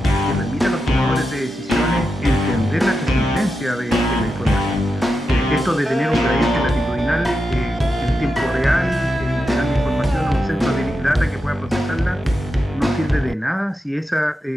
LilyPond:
<<
  \new Staff \with { instrumentName = "Tenor saxophone" } { \time 4/4 \key g \minor \tempo 4 = 108 r1 | r1 | r2 r8 bes4 d'8 | \key c \mixolydian d'8 d'8 f'4 f'4 e'8 e'8~ |
e'4 d'4 c'8 c'8 a8. r16 | r1 | }
  \new Staff \with { instrumentName = "String machine" } { \time 4/4 \key g \minor \tuplet 3/2 { <aes b ees' aes'>8 <g bes d' g'>4~ } <g bes d' g'>2. | <g bes d' g'>1 | <g bes d' g'>1 | \key c \mixolydian r1 |
r1 | r1 | }
  \new Staff \with { instrumentName = "Distorted electric guitar" } { \clef bass \time 4/4 \key g \minor g,8 g,8 r8 c8 r4 bes,8 g,8 | g,8 g,8 r8 c8 r4 bes,8 g,8 | g,8 g,8 r8 c8 r4 bes,4 | \key c \mixolydian r1 |
r1 | r1 | }
  \new Staff \with { instrumentName = "Overdriven electric guitar" } { \clef bass \time 4/4 \key g \minor g,8 g,8 r8 c8 r4 bes,8 g,8 | g,8 g,8 r8 c8 r4 bes,8 g,8 | g,8 g,8 r8 c8 r4 bes,4 | \key c \mixolydian r1 |
r1 | r1 | }
  \new Staff \with { instrumentName = "Fingered electric bass" } { \clef bass \time 4/4 \key g \minor g,,8 g,,8 r8 c,8 r4 bes,,8 g,,8 | g,,8 g,,8 r8 c,8 r4 bes,,8 g,,8 | g,,8 g,,8 r8 c,8 r4 bes,,4 | \key c \mixolydian bes,,8 bes,,8 bes,,8 bes,,8 bes,,8 bes,,8 bes,,8 c,8 |
c,8 c,8 c,4 c,8 g,8 c,8 f,,8 | g,,8 g,,8 g,,8 g,,8 g,,8 g,,8 g,,8 f,,8 | }
  \new DrumStaff \with { instrumentName = "Drums" } \drummode { \time 4/4 <hho bd>4 <hho sn>8 bd8 hho4 <hho sn>4 | <hho bd>4 <hho sn>8 bd8 hho4 <hho sn>4 | <hho bd>4 <hho sn>8 bd8 hho4 sn8 sn16 tomfh16 | <hho bd>4 <hho ss>8 bd8 <hho bd>8 bd8 <hho ss>8 bd8 |
hho4 <hho sn>8 bd8 <hho bd>8 bd8 <hho sn>4 | <hho bd>4 <hho sn>8 bd8 <hho bd>8 bd8 <hho sn>8 bd8 | }
>>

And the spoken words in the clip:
que permita a los tomadores de decisiones entender la trascendencia de, la información. esto de tener un gradiente latitudinal en tiempo real, entregando información a un centro de Big Data que pueda procesarla, no sirve de nada si esa